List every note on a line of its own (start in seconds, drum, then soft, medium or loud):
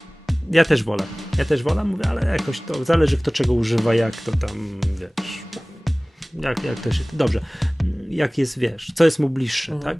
0.29 kick loud
0.29 closed hi-hat medium
0.65 closed hi-hat medium
0.99 cross-stick medium
0.99 snare loud
0.99 closed hi-hat medium
1.18 snare soft
1.18 closed hi-hat soft
1.33 kick medium
1.33 open hi-hat medium
1.69 kick loud
1.69 closed hi-hat medium
2.04 kick loud
2.04 closed hi-hat medium
2.22 kick loud
2.39 cross-stick loud
2.39 snare loud
2.39 closed hi-hat medium
2.74 closed hi-hat medium
2.94 kick medium
3.08 kick loud
3.08 closed hi-hat medium
3.44 kick loud
3.44 closed hi-hat medium
3.78 cross-stick loud
3.78 snare loud
3.78 closed hi-hat medium
3.98 closed hi-hat soft
4.13 open hi-hat medium
4.33 kick medium
4.48 closed hi-hat medium
4.83 kick medium
4.83 closed hi-hat medium
5.18 cross-stick loud
5.18 snare loud
5.18 closed hi-hat medium
5.53 closed hi-hat medium
5.87 kick loud
5.87 closed hi-hat medium
6.22 closed hi-hat medium
6.57 cross-stick medium
6.57 snare loud
6.57 closed hi-hat medium
6.77 snare soft
6.77 closed hi-hat medium
6.91 kick medium
6.91 open hi-hat medium
7.27 kick loud
7.27 closed hi-hat medium
7.62 kick loud
7.62 closed hi-hat medium
7.80 kick loud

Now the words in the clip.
Ja też wolę. Ja też wolę, mówię, ale jakoś to zależy kto czego używa, jak to tam, wiesz, jak, jak to się, dobrze, jak jest, wiesz, co jest mu bliższe, mhm.